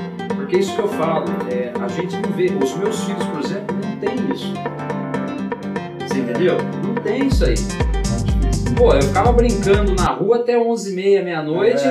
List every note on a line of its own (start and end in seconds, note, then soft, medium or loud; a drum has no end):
0.00 3.41 F3 medium
0.00 3.41 A#3 medium
0.00 3.41 G4 medium
0.19 0.25 G4 medium
0.30 0.42 G3 medium
0.30 cross-stick medium
0.30 shaker medium
0.44 shaker soft
0.54 0.66 G3 medium
0.54 cross-stick medium
0.68 0.78 F4 medium
0.78 0.90 A#3 medium
0.78 0.90 D4 medium
0.78 0.90 F4 medium
0.78 0.90 G4 medium
0.78 0.90 A4 medium
0.78 cross-stick medium
0.78 shaker medium
0.92 1.13 A#3 medium
0.92 1.01 C4 medium
0.92 1.13 D4 medium
0.92 1.13 F4 medium
0.92 1.13 G4 medium
0.92 1.13 A4 loud
1.03 1.15 G3 medium
1.16 1.25 A#3 medium
1.16 1.25 D4 medium
1.16 1.25 F4 medium
1.16 1.25 G4 medium
1.16 1.25 A4 medium
1.16 cross-stick medium
1.27 1.39 G3 medium
1.27 1.46 A#3 medium
1.27 1.46 D4 medium
1.27 1.46 F4 medium
1.27 1.46 G4 medium
1.27 1.46 A4 medium
1.27 shaker medium
1.40 1.50 D4 medium
1.40 cross-stick medium
1.51 1.58 G3 medium
1.75 1.87 G3 medium
1.75 cross-stick medium
1.75 shaker medium
1.89 1.98 F3 medium
1.99 cross-stick medium
2.13 2.19 G4 medium
2.24 2.36 G3 loud
2.24 cross-stick medium
2.24 shaker medium
2.38 shaker soft
2.48 2.60 G3 medium
2.61 2.71 F4 medium
2.61 cross-stick medium
2.72 2.84 A#3 medium
2.72 2.84 D4 medium
2.72 2.84 F4 medium
2.72 2.84 G4 medium
2.72 2.84 A4 loud
2.72 shaker medium
2.85 3.06 A#3 medium
2.85 2.95 C4 medium
2.85 3.06 D4 medium
2.85 3.06 F4 medium
2.85 3.06 G4 medium
2.85 3.06 A4 loud
2.85 cross-stick medium
2.85 shaker soft
2.96 3.09 G3 medium
3.10 3.19 A#3 medium
3.10 3.19 D4 medium
3.10 3.19 F4 medium
3.10 3.19 G4 medium
3.10 3.19 A4 medium
3.20 3.33 G3 medium
3.20 3.39 A#3 medium
3.20 3.39 D4 medium
3.20 3.39 F4 medium
3.20 3.39 G4 medium
3.20 3.39 A4 loud
3.20 cross-stick medium
3.20 shaker medium
3.34 3.44 D4 medium
3.34 shaker soft
3.45 7.28 D3 medium
3.45 3.52 G3 medium
3.45 7.28 C4 medium
3.45 7.28 F4 medium
3.45 cross-stick medium
3.69 3.81 G3 medium
3.69 cross-stick medium
3.69 shaker medium
3.82 3.92 F3 medium
3.94 shaker soft
4.06 4.12 G4 medium
4.06 cross-stick medium
4.17 4.29 G3 medium
4.17 shaker medium
4.31 cross-stick medium
4.31 shaker soft
4.41 4.54 G3 medium
4.55 4.65 F4 medium
4.65 4.77 C4 medium
4.65 4.77 D4 medium
4.65 4.77 E4 medium
4.65 4.77 F4 medium
4.65 4.77 A4 loud
4.65 cross-stick medium
4.65 shaker medium
4.79 5.00 C4 medium
4.79 4.89 C4 medium
4.79 5.00 D4 medium
4.79 5.00 E4 medium
4.79 5.00 F4 medium
4.79 5.00 A4 loud
4.79 shaker soft
4.90 5.03 G3 medium
4.90 cross-stick medium
4.90 shaker soft
5.03 5.12 C4 medium
5.03 5.12 D4 medium
5.03 5.12 E4 medium
5.03 5.12 F4 medium
5.03 5.12 A4 loud
5.14 5.26 G3 medium
5.14 5.33 C4 medium
5.14 5.33 D4 medium
5.14 5.33 E4 medium
5.14 5.33 F4 medium
5.14 5.33 A4 loud
5.14 cross-stick medium
5.14 shaker medium
5.28 5.37 D4 medium
5.28 shaker soft
5.38 5.45 G3 medium
5.38 shaker soft
5.52 cross-stick medium
5.63 5.75 G3 medium
5.63 shaker medium
5.76 5.85 F3 medium
5.76 cross-stick medium
5.76 shaker soft
5.87 shaker soft
6.00 6.06 G4 medium
6.11 6.23 G3 medium
6.11 cross-stick medium
6.11 shaker medium
6.25 shaker soft
6.35 6.47 G3 loud
6.35 cross-stick medium
6.35 shaker soft
6.48 6.59 F4 medium
6.59 6.71 G3 loud
6.59 cross-stick medium
6.59 shaker medium
6.73 6.82 G3 medium
6.73 6.90 C4 medium
6.73 6.90 D4 medium
6.73 6.90 E4 medium
6.73 6.90 F4 medium
6.73 6.90 A4 medium
6.73 shaker soft
6.83 6.95 G3 medium
6.83 shaker soft
6.97 cross-stick medium
7.07 7.20 G4 medium
7.07 shaker medium
7.21 7.27 A3 medium
7.21 cross-stick medium
7.21 shaker medium
7.32 7.42 G1 loud
7.32 10.06 F3 medium
7.32 7.39 G3 medium
7.32 10.06 A#3 medium
7.32 10.06 G4 medium
7.32 kick loud
7.32 high conga medium
7.32 shaker soft
7.45 closed hi-hat soft
7.45 mid tom medium
7.56 7.68 G3 medium
7.56 open hi-hat medium
7.56 shaker medium
7.69 7.79 F3 medium
7.69 closed hi-hat medium
7.69 shaker medium
7.80 kick loud
7.80 cross-stick loud
7.80 shaker soft
7.94 7.99 G4 medium
7.94 closed hi-hat soft
8.04 8.19 A#1 medium
8.04 8.16 G3 loud
8.04 open hi-hat loud
8.04 mid tom medium
8.04 high conga medium
8.04 shaker medium
8.18 8.73 G1 loud
8.18 closed hi-hat medium
8.18 shaker medium
8.28 8.41 G3 loud
8.28 kick loud
8.28 high conga medium
8.28 shaker soft
8.42 8.52 F4 medium
8.42 closed hi-hat soft
8.53 open hi-hat medium
8.53 high conga loud
8.53 low conga loud
8.53 shaker medium
8.66 8.76 C4 medium
8.66 cross-stick medium
8.66 closed hi-hat medium
8.66 mid tom medium
8.66 low conga loud
8.66 shaker medium
8.77 9.22 G1 loud
8.77 8.90 G3 medium
8.77 kick loud
8.77 cross-stick loud
8.77 shaker soft
8.90 closed hi-hat soft
9.01 9.13 G3 loud
9.01 open hi-hat medium
9.01 low conga loud
9.01 shaker loud
9.15 9.24 D4 medium
9.15 closed hi-hat medium
9.15 shaker medium
9.25 9.36 G1 loud
9.25 9.33 G3 medium
9.25 kick loud
9.25 high conga medium
9.25 shaker soft
9.39 closed hi-hat soft
9.39 mid tom medium
9.49 9.62 G3 medium
9.49 open hi-hat medium
9.49 shaker loud
9.63 9.73 F3 medium
9.63 closed hi-hat medium
9.63 low conga medium
9.63 shaker medium
9.74 kick loud
9.74 cross-stick loud
9.74 shaker soft
9.87 9.93 G4 medium
9.87 closed hi-hat soft
9.98 10.06 A#1 medium
9.98 10.06 G3 loud
9.98 open hi-hat loud
9.98 mid tom medium
9.98 high conga medium
9.98 shaker loud